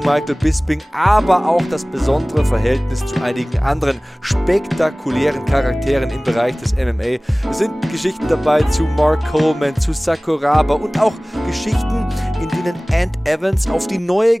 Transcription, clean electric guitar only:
0, 0, Header, 1, 2, 480
1, 0, Start_track
1, 0, Tempo, 779221
1, 1461, Time_signature, 4, 2, 24, 8
1, 8615, End_track
2, 0, Start_track
2, 0, Title_t, "Clean electric guitar"
2, 0, Program_c, 0, 27
2, 0, Note_on_c, 0, 69, 70
2, 141, Note_off_c, 0, 69, 0
2, 1472, Note_on_c, 0, 71, 102
2, 1823, Note_off_c, 0, 71, 0
2, 1854, Note_on_c, 0, 67, 76
2, 2064, Note_off_c, 0, 67, 0
2, 3393, Note_on_c, 0, 64, 105
2, 3743, Note_off_c, 0, 64, 0
2, 3766, Note_on_c, 0, 68, 70
2, 3979, Note_off_c, 0, 68, 0
2, 5308, Note_on_c, 0, 69, 112
2, 5661, Note_off_c, 0, 69, 0
2, 5687, Note_on_c, 0, 65, 77
2, 5900, Note_off_c, 0, 65, 0
2, 7235, Note_on_c, 0, 66, 95
2, 7584, Note_off_c, 0, 66, 0
2, 7610, Note_on_c, 0, 69, 81
2, 7821, Note_off_c, 0, 69, 0
2, 8615, End_track
0, 0, End_of_file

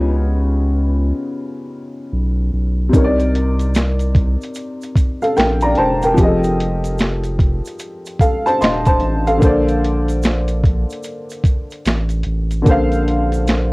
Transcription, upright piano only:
0, 0, Header, 1, 2, 480
1, 0, Start_track
1, 0, Key_signature, -2, "major"
1, 0, Tempo, 810811
1, 1738, Time_signature, 4, 2, 24, 8
1, 8128, End_track
2, 0, Start_track
2, 0, Title_t, "Upright piano"
2, 0, Program_c, 0, 0
2, 0, Control_c, 0, 64, 127
2, 0, Note_on_c, 0, 49, 72
2, 0, Note_on_c, 0, 59, 55
2, 0, Note_on_c, 0, 63, 55
2, 0, Note_on_c, 0, 65, 62
2, 0, Note_on_c, 0, 67, 59
2, 0, Note_on_c, 0, 73, 71
2, 0, Note_on_c, 0, 75, 62
2, 1700, Note_off_c, 0, 49, 0
2, 1707, Note_off_c, 0, 59, 0
2, 1712, Note_on_c, 0, 48, 73
2, 1713, Note_off_c, 0, 63, 0
2, 1725, Note_on_c, 0, 60, 58
2, 1726, Note_off_c, 0, 73, 0
2, 1738, Note_on_c, 0, 63, 54
2, 1739, Note_off_c, 0, 65, 0
2, 1745, Note_off_c, 0, 75, 0
2, 1745, Control_c, 0, 64, 0
2, 1747, Note_off_c, 0, 67, 0
2, 1751, Note_on_c, 0, 70, 61
2, 1764, Note_on_c, 0, 73, 58
2, 1799, Note_off_c, 0, 73, 0
2, 1802, Note_on_c, 0, 74, 74
2, 1857, Control_c, 0, 64, 127
2, 2921, Note_off_c, 0, 70, 0
2, 2947, Note_off_c, 0, 74, 0
2, 3090, Note_on_c, 0, 77, 56
2, 3095, Note_on_c, 0, 69, 52
2, 3174, Note_off_c, 0, 77, 0
2, 3176, Note_off_c, 0, 69, 0
2, 3176, Note_on_c, 0, 79, 68
2, 3180, Note_on_c, 0, 70, 55
2, 3321, Note_off_c, 0, 79, 0
2, 3323, Note_off_c, 0, 70, 0
2, 3329, Note_on_c, 0, 82, 72
2, 3332, Note_on_c, 0, 74, 53
2, 3413, Note_off_c, 0, 82, 0
2, 3414, Note_off_c, 0, 74, 0
2, 3418, Note_on_c, 0, 81, 70
2, 3421, Note_on_c, 0, 72, 59
2, 3562, Note_off_c, 0, 81, 0
2, 3564, Note_off_c, 0, 72, 0
2, 3573, Note_on_c, 0, 79, 61
2, 3577, Note_on_c, 0, 70, 53
2, 3621, Note_off_c, 0, 48, 0
2, 3628, Note_off_c, 0, 60, 0
2, 3634, Note_off_c, 0, 63, 0
2, 3634, Note_on_c, 0, 53, 73
2, 3645, Note_on_c, 0, 60, 60
2, 3659, Note_on_c, 0, 67, 62
2, 3666, Control_c, 0, 64, 0
2, 3674, Note_on_c, 0, 68, 48
2, 3686, Note_on_c, 0, 75, 68
2, 3712, Note_on_c, 0, 69, 62
2, 3715, Note_off_c, 0, 68, 0
2, 3755, Control_c, 0, 64, 127
2, 3800, Note_off_c, 0, 79, 0
2, 3802, Note_off_c, 0, 70, 0
2, 4848, Note_off_c, 0, 75, 0
2, 4853, Note_off_c, 0, 69, 0
2, 4859, Note_on_c, 0, 77, 61
2, 4862, Note_on_c, 0, 69, 53
2, 5003, Note_off_c, 0, 77, 0
2, 5004, Note_off_c, 0, 69, 0
2, 5010, Note_on_c, 0, 81, 75
2, 5014, Note_on_c, 0, 72, 59
2, 5093, Note_off_c, 0, 81, 0
2, 5096, Note_off_c, 0, 72, 0
2, 5098, Note_on_c, 0, 84, 67
2, 5102, Note_on_c, 0, 75, 61
2, 5242, Note_off_c, 0, 84, 0
2, 5244, Note_off_c, 0, 75, 0
2, 5251, Note_on_c, 0, 81, 70
2, 5254, Note_on_c, 0, 72, 65
2, 5478, Note_off_c, 0, 81, 0
2, 5480, Note_off_c, 0, 72, 0
2, 5489, Note_on_c, 0, 77, 69
2, 5494, Note_on_c, 0, 69, 54
2, 5542, Note_off_c, 0, 53, 0
2, 5548, Note_off_c, 0, 60, 0
2, 5551, Note_on_c, 0, 50, 68
2, 5555, Note_off_c, 0, 67, 0
2, 5564, Note_on_c, 0, 58, 65
2, 5567, Note_off_c, 0, 69, 0
2, 5576, Note_on_c, 0, 69, 66
2, 5586, Control_c, 0, 64, 0
2, 5588, Note_on_c, 0, 72, 63
2, 5603, Note_on_c, 0, 74, 74
2, 5671, Control_c, 0, 64, 127
2, 5718, Note_off_c, 0, 77, 0
2, 7461, Note_off_c, 0, 50, 0
2, 7467, Note_off_c, 0, 58, 0
2, 7472, Note_on_c, 0, 50, 69
2, 7473, Note_off_c, 0, 69, 0
2, 7479, Note_off_c, 0, 72, 0
2, 7485, Note_on_c, 0, 58, 64
2, 7487, Note_off_c, 0, 74, 0
2, 7498, Note_on_c, 0, 69, 66
2, 7512, Note_on_c, 0, 72, 70
2, 7525, Note_on_c, 0, 77, 85
2, 8128, Note_off_c, 0, 50, 0
2, 8128, Note_off_c, 0, 58, 0
2, 8128, Note_off_c, 0, 69, 0
2, 8128, Note_off_c, 0, 72, 0
2, 8128, Note_off_c, 0, 77, 0
2, 8128, End_track
0, 0, End_of_file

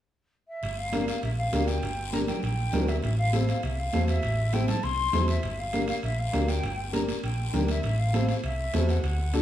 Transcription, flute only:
0, 0, Header, 1, 2, 480
1, 0, Start_track
1, 0, Tempo, 300000
1, 1011, Time_signature, 4, 2, 24, 8
1, 15059, End_track
2, 0, Start_track
2, 0, Title_t, "Flute"
2, 0, Program_c, 0, 73
2, 768, Note_on_c, 0, 76, 77
2, 1248, Note_on_c, 0, 77, 73
2, 1272, Note_off_c, 0, 76, 0
2, 1721, Note_off_c, 0, 77, 0
2, 1731, Note_on_c, 0, 77, 77
2, 1955, Note_off_c, 0, 77, 0
2, 1980, Note_on_c, 0, 76, 76
2, 2076, Note_off_c, 0, 76, 0
2, 2209, Note_on_c, 0, 77, 81
2, 2675, Note_on_c, 0, 79, 80
2, 2699, Note_off_c, 0, 77, 0
2, 3399, Note_off_c, 0, 79, 0
2, 3409, Note_on_c, 0, 82, 91
2, 3505, Note_off_c, 0, 82, 0
2, 3649, Note_on_c, 0, 79, 81
2, 3873, Note_off_c, 0, 79, 0
2, 3906, Note_on_c, 0, 79, 88
2, 4620, Note_on_c, 0, 76, 82
2, 4644, Note_off_c, 0, 79, 0
2, 5081, Note_off_c, 0, 76, 0
2, 5091, Note_on_c, 0, 77, 87
2, 5538, Note_off_c, 0, 77, 0
2, 5577, Note_on_c, 0, 77, 78
2, 5812, Note_on_c, 0, 76, 80
2, 5836, Note_off_c, 0, 77, 0
2, 6059, Note_on_c, 0, 77, 88
2, 6083, Note_off_c, 0, 76, 0
2, 6514, Note_off_c, 0, 77, 0
2, 6524, Note_on_c, 0, 76, 96
2, 7257, Note_on_c, 0, 79, 85
2, 7281, Note_off_c, 0, 76, 0
2, 7492, Note_on_c, 0, 81, 92
2, 7516, Note_off_c, 0, 79, 0
2, 7736, Note_on_c, 0, 84, 102
2, 7760, Note_off_c, 0, 81, 0
2, 8454, Note_off_c, 0, 84, 0
2, 8464, Note_on_c, 0, 76, 87
2, 8946, Note_on_c, 0, 77, 88
2, 8970, Note_off_c, 0, 76, 0
2, 9407, Note_off_c, 0, 77, 0
2, 9417, Note_on_c, 0, 77, 85
2, 9513, Note_off_c, 0, 77, 0
2, 9654, Note_on_c, 0, 76, 91
2, 9899, Note_on_c, 0, 77, 83
2, 9923, Note_off_c, 0, 76, 0
2, 10384, Note_on_c, 0, 79, 94
2, 10408, Note_off_c, 0, 77, 0
2, 11084, Note_off_c, 0, 79, 0
2, 11093, Note_on_c, 0, 82, 86
2, 11189, Note_off_c, 0, 82, 0
2, 11583, Note_on_c, 0, 79, 87
2, 12247, Note_off_c, 0, 79, 0
2, 12305, Note_on_c, 0, 76, 87
2, 12780, Note_on_c, 0, 77, 82
2, 12804, Note_off_c, 0, 76, 0
2, 13252, Note_off_c, 0, 77, 0
2, 13262, Note_on_c, 0, 77, 82
2, 13358, Note_off_c, 0, 77, 0
2, 13501, Note_on_c, 0, 76, 87
2, 14166, Note_off_c, 0, 76, 0
2, 14222, Note_on_c, 0, 78, 78
2, 15059, Note_off_c, 0, 78, 0
2, 15059, End_track
0, 0, End_of_file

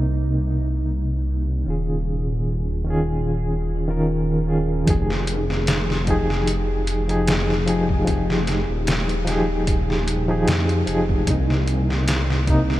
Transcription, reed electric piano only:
0, 0, Header, 1, 2, 480
1, 0, Start_track
1, 0, Key_signature, -4, "minor"
1, 0, Tempo, 800000
1, 1003, Time_signature, 4, 2, 24, 8
1, 7678, End_track
2, 0, Start_track
2, 0, Title_t, "Reed electric piano"
2, 0, Program_c, 0, 4
2, 0, Control_c, 0, 64, 127
2, 0, Note_on_c, 0, 48, 90
2, 0, Note_on_c, 0, 58, 78
2, 0, Note_on_c, 0, 63, 88
2, 970, Note_off_c, 0, 48, 0
2, 978, Note_off_c, 0, 58, 0
2, 986, Note_off_c, 0, 63, 0
2, 987, Note_on_c, 0, 51, 66
2, 998, Note_on_c, 0, 61, 61
2, 1008, Note_on_c, 0, 65, 61
2, 1010, Control_c, 0, 64, 0
2, 1021, Note_on_c, 0, 68, 69
2, 1114, Control_c, 0, 64, 127
2, 1689, Note_off_c, 0, 51, 0
2, 1694, Note_off_c, 0, 61, 0
2, 1700, Note_off_c, 0, 65, 0
2, 1706, Note_off_c, 0, 68, 0
2, 1707, Note_on_c, 0, 51, 85
2, 1720, Note_on_c, 0, 61, 81
2, 1730, Note_on_c, 0, 65, 76
2, 1742, Note_on_c, 0, 68, 94
2, 2299, Note_off_c, 0, 51, 0
2, 2306, Note_off_c, 0, 61, 0
2, 2311, Note_off_c, 0, 65, 0
2, 2317, Note_off_c, 0, 68, 0
2, 2326, Note_on_c, 0, 51, 88
2, 2332, Note_on_c, 0, 61, 76
2, 2338, Note_on_c, 0, 65, 80
2, 2344, Note_on_c, 0, 70, 94
2, 2653, Note_off_c, 0, 51, 0
2, 2656, Note_off_c, 0, 61, 0
2, 2659, Note_off_c, 0, 65, 0
2, 2662, Note_off_c, 0, 70, 0
2, 2678, Note_on_c, 0, 51, 68
2, 2682, Note_on_c, 0, 61, 64
2, 2689, Note_on_c, 0, 65, 63
2, 2694, Note_on_c, 0, 68, 77
2, 2894, Note_off_c, 0, 51, 0
2, 2896, Note_off_c, 0, 61, 0
2, 2900, Note_off_c, 0, 65, 0
2, 2902, Note_off_c, 0, 68, 0
2, 2909, Note_on_c, 0, 53, 78
2, 2920, Note_on_c, 0, 63, 72
2, 2931, Control_c, 0, 64, 0
2, 2932, Note_on_c, 0, 67, 67
2, 2943, Note_on_c, 0, 68, 85
2, 3019, Control_c, 0, 64, 127
2, 3610, Note_off_c, 0, 53, 0
2, 3615, Note_off_c, 0, 63, 0
2, 3621, Note_off_c, 0, 67, 0
2, 3627, Note_off_c, 0, 68, 0
2, 3629, Note_on_c, 0, 53, 91
2, 3641, Note_on_c, 0, 63, 88
2, 3652, Note_on_c, 0, 67, 88
2, 3663, Note_on_c, 0, 68, 107
2, 4220, Note_off_c, 0, 53, 0
2, 4226, Note_off_c, 0, 63, 0
2, 4232, Note_off_c, 0, 67, 0
2, 4237, Note_off_c, 0, 68, 0
2, 4248, Note_on_c, 0, 53, 89
2, 4254, Note_on_c, 0, 63, 87
2, 4258, Note_on_c, 0, 67, 84
2, 4265, Note_on_c, 0, 68, 100
2, 4574, Note_off_c, 0, 53, 0
2, 4577, Note_off_c, 0, 63, 0
2, 4579, Note_off_c, 0, 67, 0
2, 4582, Note_off_c, 0, 68, 0
2, 4597, Note_on_c, 0, 53, 80
2, 4603, Note_on_c, 0, 63, 69
2, 4609, Note_on_c, 0, 67, 67
2, 4614, Note_on_c, 0, 68, 84
2, 4814, Note_off_c, 0, 53, 0
2, 4817, Note_off_c, 0, 63, 0
2, 4820, Note_off_c, 0, 67, 0
2, 4822, Note_off_c, 0, 68, 0
2, 4829, Note_on_c, 0, 53, 73
2, 4839, Note_on_c, 0, 63, 69
2, 4851, Note_on_c, 0, 67, 65
2, 4863, Note_on_c, 0, 68, 84
2, 5530, Note_off_c, 0, 53, 0
2, 5535, Note_off_c, 0, 63, 0
2, 5541, Note_off_c, 0, 67, 0
2, 5547, Note_off_c, 0, 68, 0
2, 5548, Note_on_c, 0, 53, 92
2, 5559, Note_on_c, 0, 63, 86
2, 5571, Note_on_c, 0, 67, 89
2, 5582, Note_on_c, 0, 68, 102
2, 6140, Note_off_c, 0, 53, 0
2, 6146, Note_off_c, 0, 63, 0
2, 6151, Note_off_c, 0, 67, 0
2, 6157, Note_off_c, 0, 68, 0
2, 6170, Note_on_c, 0, 53, 93
2, 6174, Note_on_c, 0, 63, 87
2, 6178, Note_on_c, 0, 67, 85
2, 6185, Note_on_c, 0, 68, 104
2, 6495, Note_off_c, 0, 53, 0
2, 6497, Note_off_c, 0, 63, 0
2, 6499, Note_off_c, 0, 67, 0
2, 6502, Note_off_c, 0, 68, 0
2, 6515, Note_on_c, 0, 53, 77
2, 6521, Note_on_c, 0, 63, 65
2, 6526, Note_on_c, 0, 67, 69
2, 6532, Note_on_c, 0, 68, 81
2, 6733, Note_off_c, 0, 53, 0
2, 6736, Note_off_c, 0, 63, 0
2, 6738, Note_off_c, 0, 67, 0
2, 6742, Note_off_c, 0, 68, 0
2, 6751, Note_on_c, 0, 48, 76
2, 6766, Note_on_c, 0, 58, 68
2, 6772, Control_c, 0, 64, 0
2, 6784, Note_on_c, 0, 63, 83
2, 6891, Control_c, 0, 64, 127
2, 7451, Note_off_c, 0, 48, 0
2, 7458, Note_off_c, 0, 58, 0
2, 7467, Note_off_c, 0, 63, 0
2, 7469, Note_on_c, 0, 48, 95
2, 7484, Note_on_c, 0, 58, 85
2, 7500, Note_on_c, 0, 63, 112
2, 7678, Note_off_c, 0, 48, 0
2, 7678, Note_off_c, 0, 58, 0
2, 7678, Note_off_c, 0, 63, 0
2, 7678, End_track
0, 0, End_of_file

